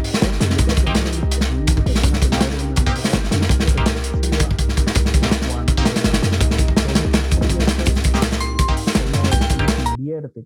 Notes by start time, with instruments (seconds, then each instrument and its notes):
Already playing: ambient pad C4 D#4 G4 D#5
0.04 open hi-hat
0.14 snare
0.22 808-style bass G1, snare, closed hi-hat
0.32 snare
0.40 808-style bass F2, snare, closed hi-hat
0.50 snare
0.58 808-style bass C2, kick, closed hi-hat
0.68 snare
0.77 kick, closed hi-hat
0.86 synth stab A#3 C4 D#4 G4, kick
0.95 snare, closed hi-hat
1.05 snare
1.13 closed hi-hat
1.23 808-style bass C2
1.31 closed hi-hat
1.41 snare
1.59 808-style bass G1
1.67 kick, closed hi-hat
1.77 kick
1.86 808-style bass A#1, open hi-hat
1.95 snare
2.03 808-style bass C2, ambient pad A#4, kick, closed hi-hat
2.13 snare
2.22 kick, closed hi-hat
2.32 synth stab A#3 C4 D#4 G4, snare
2.41 snare, closed hi-hat
2.50 snare
2.59 closed hi-hat
2.76 kick, closed hi-hat
2.86 synth stab A#3 C4 D#4 G4, kick
2.95 open hi-hat
3.04 snare
3.13 808-style bass G1, snare, closed hi-hat
3.24 snare
3.31 808-style bass F2, snare, closed hi-hat
3.41 snare
3.49 808-style bass C2, kick, closed hi-hat
3.60 snare
3.67 kick, closed hi-hat
3.77 synth stab A#3 C4 D#4 G4, kick
3.86 snare, closed hi-hat
3.96 snare
4.04 closed hi-hat
4.14 808-style bass C2
4.23 closed hi-hat
4.32 snare
4.40 kick, closed hi-hat
4.51 kick
4.59 kick, closed hi-hat
4.69 snare
4.77 kick, closed hi-hat
4.87 snare
4.95 808-style bass C2, ambient pad D#5, kick, closed hi-hat
5.05 snare
5.14 kick, closed hi-hat
5.22 synth stab A#3 C4 D#4 G4, snare
5.31 snare, closed hi-hat
5.41 snare
5.50 closed hi-hat
5.68 kick, closed hi-hat
5.77 synth stab A#3 C4 D#4 G4, kick
5.85 snare, closed hi-hat
5.96 snare, closed hi-hat
6.04 808-style bass G1, snare, closed hi-hat
6.13 snare, closed hi-hat
6.22 808-style bass F2, snare, closed hi-hat
6.32 snare
6.41 808-style bass C2, kick, closed hi-hat
6.51 snare
6.58 kick, closed hi-hat
6.68 kick
6.76 snare, closed hi-hat
6.88 snare
6.95 snare, closed hi-hat
7.05 808-style bass C2
7.13 snare, closed hi-hat
7.23 snare
7.31 808-style bass F2, kick, closed hi-hat
7.41 808-style bass C2, snare
7.50 kick, closed hi-hat
7.59 snare
7.67 snare, closed hi-hat
7.78 snare
7.86 808-style bass C2, ambient pad A#4, kick, closed hi-hat
7.95 snare, closed hi-hat
8.04 kick, closed hi-hat
8.14 synth stab A#3 C4 D#4 G4, snare
8.22 snare, closed hi-hat
8.32 snare, closed hi-hat
8.40 synth bell C6, closed hi-hat
8.59 kick, closed hi-hat
8.68 synth stab A#3 C4 D#4 G4, kick
8.77 closed hi-hat, open hi-hat
8.87 snare
8.95 808-style bass G1, snare, closed hi-hat
9.05 snare
9.13 808-style bass F2, snare, closed hi-hat
9.23 snare
9.31 808-style bass C2, synth bell G5, kick, closed hi-hat
9.41 synth bell G5, snare
9.49 kick, snare, closed hi-hat
9.59 synth stab A#3 C4 D#4 G4, kick
9.68 snare, closed hi-hat
9.77 snare
9.86 synth bell A#5, closed hi-hat